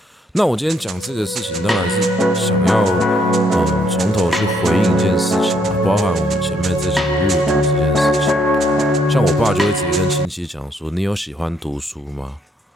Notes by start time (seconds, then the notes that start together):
0.36 A2 F#3 B4 C#5, shaker
0.70 shaker
0.88 shaker
1.03 shaker
1.36 shaker
1.54 shaker
1.69 cross-stick, shaker
2.02 shaker
2.19 A3 C#4 F#4 B4, shaker
2.35 shaker
2.66 A3 C#4 F#4 B4, shaker
2.86 shaker
2.99 A3 C#4 F#4 A4 B4, shaker
3.34 shaker
3.50 A3 C#4 F#4 B4, shaker
3.67 shaker
4.00 shaker
4.18 shaker
4.33 cross-stick, shaker
4.65 A3 C#4 F#4 B4, shaker
4.84 shaker
4.99 shaker
5.31 A3 C#4 F#4 A4, shaker
5.50 shaker
5.65 D2 D3 F#4, shaker
5.98 shaker
6.16 shaker
6.31 shaker
6.64 shaker
6.82 shaker
6.97 cross-stick, shaker
7.30 shaker
7.47 A3 D4 F#4 C#5, shaker
7.63 shaker
7.94 A3 D4 F#4 C#5, shaker
8.14 shaker
8.27 A3 D4 F#4 C#5, shaker
8.61 shaker
8.78 A3 D4 F#4 C#5, shaker
8.94 shaker
9.27 shaker
9.45 shaker
9.60 cross-stick, shaker
9.93 shaker
10.11 shaker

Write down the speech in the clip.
那我今天讲这个事情，当然是想要，嗯，从头去回应一件事情嘛，包含我们前面在讲阅读这件事情。像我爸就会直接跟亲戚讲说：“你有喜欢读书吗？